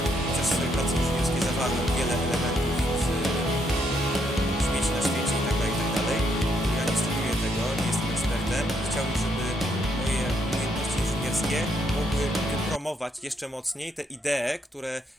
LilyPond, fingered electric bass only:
\new Staff \with { instrumentName = "Fingered electric bass" } { \clef bass \time 4/4 \key a \major \tempo 4 = 132 e,,8 e,,8 e,,8 a,,8 e,,8 b,,8 gis,,8 e,,8 | e,,8 e,,8 e,,8 e,,8 e,,8 e,,8 e,,8 c,8 | cis,8 cis,8 cis,8 fis,8 cis,8 gis,8 e,8 cis,8 | a,,8 a,,8 a,,8 a,,8 a,,8 a,,8 a,,8 a,,8 |
a,,8 a,,8 a,,8 a,,8 a,,8 a,,8 fis,,8 a,,8 | a,,8 a,,8 fis,8 a,,8 a,,8 a,,8 a,,8 a,,8 | a,,8 a,,8 a,,8 a,,8 a,,8 a,,8 fis,,8 a,,8 | }